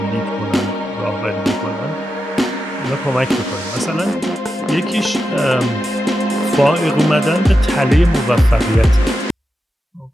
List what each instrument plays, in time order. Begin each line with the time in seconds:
Already playing: string section G3 C#4 D#4 A#4
0.07 riser
0.54 snare
1.46 snare
2.38 snare
2.84 snare
3.30 snare
3.76 wobble bass F1, string section G#3 C4 F4 C5, snare, closed hi-hat, riser
3.99 wobble bass F2, open hi-hat
4.13 closed hi-hat
4.22 snare, closed hi-hat
4.36 closed hi-hat
4.46 cross-stick, open hi-hat
4.59 wobble bass F1, closed hi-hat
4.69 snare, closed hi-hat
4.82 closed hi-hat
4.92 open hi-hat
5.05 cross-stick, closed hi-hat
5.15 snare, closed hi-hat
5.28 wobble bass F1
5.38 open hi-hat
5.51 cross-stick, closed hi-hat
5.61 snare, closed hi-hat
5.84 open hi-hat
5.97 closed hi-hat
6.07 snare, closed hi-hat
6.20 closed hi-hat
6.30 wobble bass F1, open hi-hat
6.44 closed hi-hat
6.53 wobble bass F1, snare, closed hi-hat
6.67 cross-stick, closed hi-hat
6.76 wobble bass F1, open hi-hat
6.90 closed hi-hat
6.99 snare, closed hi-hat
7.22 wobble bass F1, open hi-hat
7.36 closed hi-hat
7.45 wobble bass F1, kick, snare, closed hi-hat
7.69 wobble bass F2, snare, open hi-hat
7.82 closed hi-hat
7.92 kick, snare, closed hi-hat
8.05 closed hi-hat
8.14 snare, open hi-hat
8.28 wobble bass F1, closed hi-hat
8.38 kick, snare, closed hi-hat
8.51 closed hi-hat
8.61 snare, open hi-hat
8.74 kick, closed hi-hat
8.84 kick, snare, closed hi-hat
8.97 wobble bass F1
9.07 snare, open hi-hat
9.20 closed hi-hat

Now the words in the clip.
لید کنن راهبری بکنن اینا کمک می‌کنه مثلا یکیش فائق اومدن به تله موفقیته